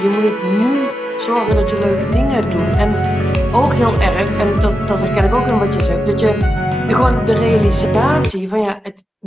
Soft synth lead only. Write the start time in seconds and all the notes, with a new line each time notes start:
Already playing: A4
0.28 B4
0.75 C#5
0.90 B4
1.21 A4
1.51 C#5
1.97 D5
2.12 E5
2.74 F#5
3.20 D5
3.35 C#5
3.97 C#5
4.42 D5
4.58 E5
5.19 F#5
5.66 D5
5.81 C#5
6.42 F#5
6.88 E5
7.03 D#5
7.64 C#5
7.94 B4
8.25 A4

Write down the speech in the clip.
Je moet nu zorgen dat je leuke dingen doet. En ook heel erg, en dat, dat herken ik ook in wat je zegt, dat je de, gewoon de realisatie van ja, het,